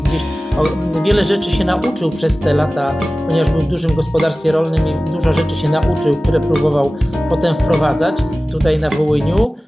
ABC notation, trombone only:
X:1
M:4/4
L:1/8
Q:"Swing 16ths" 1/4=102
K:Db
V:1 name="Trombone"
D2 E2 F E2 z | C D4 z3 | C2 E2 F F2 z | E E4 z3 |]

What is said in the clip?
gdzieś o, wiele rzeczy się nauczył przez te lata, ponieważ był w dużym gospodarstwie rolnym i dużo rzeczy się nauczył, które próbował potem wprowadzać tutaj na Wołyniu.